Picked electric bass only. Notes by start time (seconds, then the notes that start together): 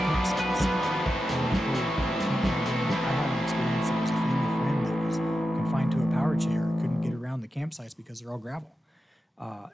0.14 B1
0.38 B1
0.60 B1
0.84 G#1
1.06 A1
1.29 E2
1.52 A1
1.75 A1
1.98 A1
2.20 G2
2.43 A1
2.66 A1
2.88 A1